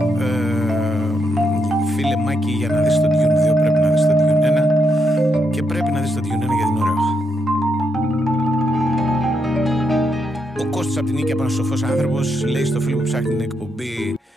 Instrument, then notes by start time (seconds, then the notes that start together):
marimba
0.01 G2 A3 D4 D5
0.08 G2 A3 D4
0.16 A3 D4
0.22 G2 D4
0.27 A3
0.31 G2 D4
0.36 A3 D4
0.41 G2 A3
0.46 D4
0.51 G2 A3 D4
0.61 G2 A3 D4
0.69 G2 A3 D4 E5
0.77 G2 A3 D4
0.85 A3 D4
0.91 G2 A3 D4
1.00 G2 A3 D4
1.08 A3 D4
1.13 G2 D4
1.20 G2 A3
1.24 A3 D4
1.31 G2 D4
1.36 A3 D4 F5
1.43 G2 A3
1.47 D4
1.53 G2 A3 D4
1.62 G2 A3 D4
1.70 G2 A3 D4 G5
1.79 G2 A3 D4
1.87 A3 D4
1.93 G2 A3 D4
2.04 G2 A3 D4 F5
2.12 G2 A3 D4
2.20 A3 D4
2.25 G2 A3 D4
2.35 G2 A3 D4
2.42 G2 A3 D4
2.50 A3 D4
2.55 G2 D4
2.62 A3
2.70 D#3 A3 D4 D#5
2.77 D#3 A3 D4 D#5
2.84 D#3 A3 D4 D#5
2.90 D#5
2.95 D#3 A3 D4 D#5
3.03 D#3 A3 D4 D#5
3.10 D#3 A3 D4 D#5
3.18 D#3 A3 D4 D#5
3.25 D4 D#5
3.30 D#3 A3 D4 D#5
3.37 D#3 A3 D#5
3.42 D4 D#5
3.48 D#3 A3 D4 D#5
3.57 D#3 A3 D4 D#5
3.63 D#3 A3 D4 D#5
3.70 D#5
3.74 D#3 A3 D4 D#5
3.82 D#3 A3 D4 D#5
3.91 D#3 A3 D4 D#5
3.97 D4 D#5
4.02 D#3 A3 D#5
4.07 A3 D4 D#5
4.11 D#3 D4
4.17 D#3 A3 D#5
4.22 D4 D#5
4.28 D#3 A3 D4 D#5
4.36 D#3 A3 D4 D#5
4.43 D#3 A3 D4 D#5
4.49 D4 D#5
4.54 D#3 A3 D#5
4.60 D#3 D4 D#5
4.64 A3
4.68 D#3 A3 D4 D#5
4.76 D#3 D4 D#5
4.81 A3 D#5
4.85 D4
4.89 D#3 A3 D4 D#5
4.98 D#3 A3 D4 D#5
5.05 D#3 A3 D4 D#5
5.16 D#3 A3 D4 C5
5.25 D#3 D4
5.34 G2 A3 D4 D5
5.42 G2 A3 D4
5.51 G2 A3 D4
5.60 G2 A3 D4
5.68 A3 D4
5.72 G2
5.76 A3 D4
5.81 G2 D4 F5
5.85 A3
5.92 G2 A3 D4
6.01 G2 A3 D4
6.08 A3 D4
6.13 G2 A3
6.18 D4
6.22 G2 A3 D4
6.30 G2 A3 D4 G5
6.42 G2 A3 D4
6.49 G2 A3 D4 A#5
6.58 G2 A3 D4
6.63 D4 A5
6.69 G2 A3
6.74 D4
6.78 G2 A3 D4 C6
6.87 G2 A3 D4
6.95 G2 A3 D4 A#5
7.03 A3
7.08 G2 D4
7.13 A3 D4
7.18 G2 A3
7.25 G2 D4
7.30 A3 D4
7.37 G2 A3 D4
7.47 G2 A3 D4 C6
7.55 G2 A3 D4
7.62 A3 A#5
7.67 G2 D4
7.74 G2 A3 D4
7.80 A3 D4 A5
7.94 C3 A#3 D#4 G5
8.02 C3 A#3 D#4
8.10 C3 A#3 D#4
8.18 C3 A#3 D#4
8.27 A#3 D#4 A5
8.31 C3 A#3 A5
8.35 C3 D#4
8.40 A#3 A5
8.45 C3 D#4 A5
8.51 A#3 D#4 A5
8.58 C3 A#3 D#4 A5
8.66 C3 A#3 D#4 A5
8.74 C3 A#3 D#4 A5
8.81 A#3 D#4 A5
8.86 C3 A5
8.90 A#3 D#4 A5
8.95 C3 A#3 D#4
9.00 A5
9.05 C3 A#3 D#4 A5
9.14 C3 A#3 D#4 A5
9.22 C3 A#3 D#4 G5
9.30 A#3 D#4
9.34 C3
9.38 A#3 D#4
9.44 C3 A#3 D#4
9.53 C3 A#3 D#4 D5
9.63 C3 A#3 D#4
9.71 C3 A#3 D#4
9.80 C3 A#3 D#4
9.89 C3 A#3 D#4 D#5
10.56 G#2 C4 D#4 G#4
10.63 G#2 C4 D#4
10.70 C4 D#4
10.76 G#2 C4
10.81 D#4
10.86 G#2 C4 D#4
10.94 G#2 C4 D#4
11.02 G#2 C4 D#4
11.11 C4 D#4
11.16 G#2 C4
11.22 G#2 C4 D#4 A#4
11.30 D#4
11.34 G#2 C4
11.39 C4 D#4
11.46 G#2 D#4
11.50 C4
11.55 G#2 C4 D#4
11.64 G#2 C4 D#4
11.73 G#2 C4 D#4
11.81 C4 D#4
11.88 D3 A3 F4 C5
11.96 D3 A3 F4
12.03 F4
12.08 D3 A3 F4
12.16 D3 A3 F4
12.24 D3 A3 F4
12.32 D3 A3 F4
12.39 A3 F4 A4
12.44 D3 F4
12.50 A3
12.54 D3 F4 G4
12.58 A3 F4
12.63 D3 A3
12.69 D3 F4
12.75 A3 F4
12.81 D3 A3 F4
12.91 D3 A3 F4 A4
13.00 D3 A3 F4
13.07 D3 A3 F4
13.15 F4
13.19 A3
13.25 G2 A#3 E4 A4
13.97 G2 A#3 E4 G4
14.05 G2 A#3 E4 G4
14.13 E4